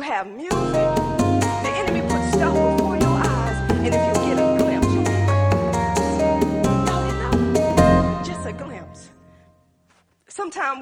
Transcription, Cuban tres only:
0.51 0.73 C4 medium
0.74 1.18 D#4 medium
1.19 1.41 F4 medium
1.41 1.64 A#3 medium
1.64 2.08 C#4 medium
2.10 2.54 A#3 medium
2.55 2.99 D#4 medium
3.01 3.45 C4 medium
3.46 3.90 G4 medium
3.92 4.14 D#4 medium
4.15 4.37 C4 medium
4.37 4.81 D#4 medium
4.83 5.05 F4 medium
5.05 5.27 A#3 medium
5.28 5.72 C#4 medium
5.73 6.17 A#3 medium
6.19 6.63 D#4 medium
6.64 7.08 C4 medium
7.09 7.53 G4 medium
7.55 7.77 D#4 medium
7.77 7.98 F4 medium
7.77 7.99 C5 medium
7.77 7.99 D#5 loud

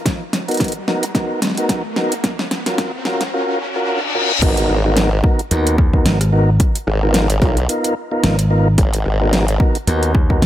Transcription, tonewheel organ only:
0.48 0.73 B3 medium
0.48 0.73 D#4 medium
0.48 0.73 F#4 medium
0.48 0.73 A#4 medium
0.88 1.05 B3 medium
0.88 1.05 D#4 medium
0.88 1.05 F#4 medium
0.88 1.05 A#4 medium
1.15 1.40 B3 medium
1.15 1.40 D#4 medium
1.15 1.40 F#4 medium
1.15 1.40 A#4 medium
1.58 1.83 B3 medium
1.58 1.83 D#4 medium
1.58 1.83 F#4 medium
1.58 1.83 A#4 medium
1.97 2.14 B3 medium
1.97 2.14 D#4 medium
1.97 2.14 F#4 medium
1.97 2.14 A#4 loud
2.67 2.92 C#4 medium
2.67 2.92 F4 medium
2.67 2.92 F#4 medium
2.67 2.92 A#4 medium
3.06 3.23 C#4 medium
3.06 3.23 F4 medium
3.06 3.23 F#4 medium
3.06 3.23 A#4 medium
3.34 3.59 C#4 medium
3.34 3.59 F4 medium
3.34 3.59 F#4 medium
3.34 3.59 A#4 medium
3.76 4.01 C#4 medium
3.76 4.01 F4 medium
3.76 4.01 F#4 medium
3.76 4.01 A#4 medium
4.15 4.32 C#4 medium
4.15 4.32 F4 medium
4.15 4.32 F#4 medium
4.15 4.32 A#4 loud
4.42 4.78 B3 loud
4.42 4.78 D#4 medium
4.42 4.78 F#4 medium
4.42 4.78 A#4 loud
4.84 5.10 B3 medium
4.84 5.10 D#4 medium
4.84 5.10 F#4 medium
4.84 5.10 A#4 medium
5.24 5.41 B3 medium
5.24 5.41 D#4 medium
5.24 5.41 F#4 medium
5.24 5.41 A#4 medium
5.51 5.77 B3 medium
5.51 5.77 D#4 medium
5.51 5.77 F#4 medium
5.51 5.77 A#4 medium
5.93 6.19 B3 medium
5.93 6.19 D#4 medium
5.93 6.19 F#4 medium
5.93 6.19 A#4 medium
6.32 6.50 B3 medium
6.32 6.50 D#4 medium
6.32 6.50 F#4 medium
6.32 6.50 A#4 loud
7.03 7.28 B3 medium
7.03 7.28 D#4 medium
7.03 7.28 F4 medium
7.03 7.28 A#4 medium
7.42 7.59 B3 medium
7.42 7.59 D#4 medium
7.42 7.59 F4 medium
7.42 7.59 A#4 medium
7.69 7.95 B3 medium
7.69 7.95 D#4 medium
7.69 7.95 F4 medium
7.69 7.95 A#4 medium
8.12 8.37 B3 medium
8.12 8.37 D#4 medium
8.12 8.37 F4 medium
8.12 8.37 A#4 medium
8.51 8.68 B3 medium
8.51 8.68 D#4 medium
8.51 8.68 F4 medium
8.51 8.68 A#4 loud
9.21 9.46 B3 medium
9.21 9.46 D#4 medium
9.21 9.46 F#4 medium
9.21 9.46 A#4 medium
9.60 9.77 B3 medium
9.60 9.77 D#4 medium
9.60 9.77 F#4 medium
9.60 9.77 A#4 loud
9.87 10.13 B3 medium
9.87 10.13 D#4 medium
9.87 10.13 F#4 medium
9.87 10.13 A#4 medium
10.30 10.45 B3 medium
10.30 10.45 D#4 medium
10.30 10.45 F#4 medium
10.30 10.45 A#4 medium

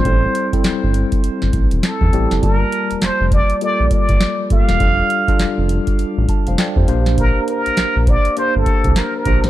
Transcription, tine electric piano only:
0.05 0.35 G3 medium
0.05 0.35 C4 medium
0.05 0.35 E4 medium
0.05 0.35 A4 medium
0.53 1.30 G3 medium
0.53 1.30 C4 medium
0.53 1.30 E4 medium
0.53 1.30 A4 medium
2.13 2.35 G3 medium
2.13 2.35 C4 medium
2.13 2.35 E4 medium
2.13 2.35 G4 medium
2.42 3.24 G3 medium
2.42 3.24 A#3 medium
2.42 3.24 F4 medium
2.42 3.24 A5 medium
3.61 4.21 G3 medium
3.61 4.21 A#3 medium
3.61 4.21 F4 medium
3.61 4.21 A4 medium
4.50 4.72 G3 medium
4.50 4.73 A#3 medium
4.50 4.73 F4 medium
4.50 4.73 A4 medium
4.80 5.10 G3 medium
4.80 5.10 D4 medium
4.80 5.10 F4 medium
4.80 5.10 A4 medium
5.28 6.05 G3 medium
5.28 6.05 D4 medium
5.28 6.05 F4 medium
5.28 6.06 A4 medium
6.29 6.57 A5 medium
6.48 6.58 C5 medium
6.48 6.58 F5 medium
6.59 6.76 A4 medium
6.59 6.76 D5 medium
6.59 6.86 G5 medium
6.77 6.87 G4 medium
6.77 6.88 C5 medium
6.88 7.84 A#3 medium
6.88 7.84 D4 medium
6.88 7.85 G4 medium
6.88 7.85 C5 loud
6.88 7.16 F5 medium
8.37 8.96 A#3 medium
8.37 8.96 D4 medium
8.37 8.96 G4 medium
8.37 8.97 C5 medium
9.26 9.48 A#3 medium
9.26 9.48 D4 medium
9.26 9.48 G4 medium
9.26 9.48 C5 medium

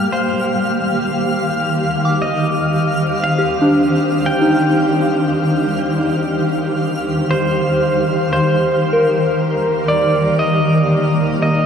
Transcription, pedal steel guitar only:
0.12 2.21 C5 medium
2.22 3.28 D#5 medium
3.24 4.30 F5 medium
4.26 7.28 G5 loud
7.31 8.32 C5 medium
8.33 9.88 C5 medium
9.88 10.39 D5 medium
10.39 11.41 D#5 medium
11.42 11.65 D#5 medium

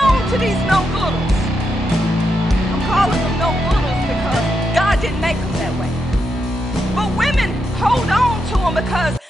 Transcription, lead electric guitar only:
0.00 0.67 E5 medium
2.82 2.96 A5 loud
2.97 3.11 F#5 loud
3.13 3.27 E5 medium
3.27 3.41 A5 loud
3.43 3.57 F#5 loud
3.58 3.72 E5 medium
3.72 3.86 A5 loud
3.88 4.02 F#5 medium
4.04 4.32 E5 medium
4.33 4.91 E5 medium

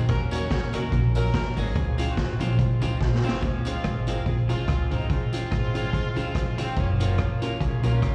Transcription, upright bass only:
0.09 0.44 D#2 loud
0.51 0.70 C#2 medium
0.74 0.90 C2 medium
0.92 1.28 A#1 loud
1.34 1.53 D#2 loud
1.57 1.73 G#1 medium
1.76 2.11 C#2 loud
2.18 2.37 G#1 medium
2.40 2.59 A#1 loud
2.59 2.79 C2 loud
2.83 2.98 C#2 loud
3.01 3.24 A#1 loud
3.24 3.40 G#1 medium
3.43 3.78 C#2 loud
3.85 4.20 G#1 medium
4.26 4.46 A#1 medium
4.49 4.65 C2 medium
4.68 4.93 C#2 medium
4.91 5.07 G#1 medium
5.10 5.45 C#2 medium
5.52 5.87 G#1 medium
5.93 6.13 C2 medium
6.16 6.35 C#2 medium
6.35 6.59 F2 loud
6.59 6.79 C#2 medium
6.77 7.12 F#1 loud
7.19 7.54 C#2 medium
7.61 7.84 C2 loud
7.84 8.00 A#1 medium
8.03 8.14 D#2 loud

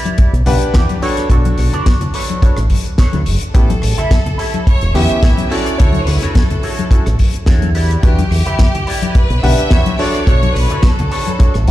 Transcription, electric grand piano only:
0.46 0.99 D4 loud
0.46 0.99 G4 medium
0.46 1.00 B4 loud
0.46 0.99 F#5 medium
1.02 1.27 D4 loud
1.02 1.27 F#4 medium
1.02 1.27 A4 medium
1.02 1.28 C#5 loud
1.30 2.39 D4 loud
1.30 2.39 F#4 medium
1.30 2.40 A4 medium
1.30 2.40 C#6 loud
2.42 2.56 D4 medium
2.42 2.57 F#4 medium
2.42 2.57 A4 medium
2.42 2.57 C#5 medium
3.54 3.69 B3 medium
3.54 3.69 C#4 medium
3.54 3.69 E4 medium
3.54 3.69 G4 medium
4.94 5.48 B3 loud
4.94 5.48 C#4 medium
4.94 5.48 E4 medium
4.94 5.48 G4 loud
5.50 5.76 C#4 medium
5.50 5.76 E4 medium
5.50 5.76 F#4 medium
5.50 5.76 A4 loud
5.78 6.88 E4 medium
5.78 6.88 F#4 medium
5.78 6.89 A4 loud
5.78 6.88 C#5 loud
6.91 7.05 C#4 medium
6.91 7.05 E4 medium
6.91 7.05 F#4 medium
6.91 7.06 A4 medium
8.03 8.17 D4 medium
8.03 8.17 F#4 medium
8.03 8.18 G4 medium
8.03 8.18 B4 medium
9.43 9.96 D4 loud
9.43 9.96 G4 medium
9.43 9.97 B4 loud
9.43 9.96 F#5 medium
9.99 10.24 D4 medium
9.99 10.24 F#4 medium
9.99 10.24 A4 medium
9.99 10.25 C#5 loud
10.26 11.36 D4 medium
10.26 11.36 F#4 medium
10.26 11.37 A4 medium
10.26 11.37 C#5 loud
11.39 11.54 D4 medium
11.39 11.54 F#4 medium
11.39 11.54 A4 medium
11.39 11.54 C#5 medium

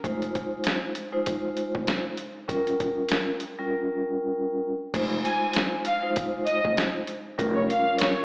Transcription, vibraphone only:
0.05 0.90 G#3 loud
0.05 0.90 D#4 medium
0.05 0.90 F4 medium
0.05 0.90 C5 loud
1.12 2.10 G#3 medium
1.12 2.11 D#4 medium
1.12 2.11 F4 medium
1.12 2.11 C5 loud
2.48 3.34 G3 medium
2.48 3.34 C#4 medium
2.48 3.34 F4 medium
2.48 3.34 A#4 loud
3.59 4.70 G3 loud
3.59 4.70 C#4 medium
3.59 4.70 F4 medium
3.59 4.70 A#4 loud
4.95 5.80 G#3 loud
4.95 5.80 D#4 medium
4.95 5.80 F4 medium
4.95 5.80 C5 loud
6.02 7.00 G#3 medium
6.02 7.00 D#4 medium
6.02 7.00 F4 medium
6.02 7.01 C5 loud
7.38 8.24 G3 loud
7.38 8.24 C#4 medium
7.38 8.24 F4 loud
7.38 8.24 A#4 loud

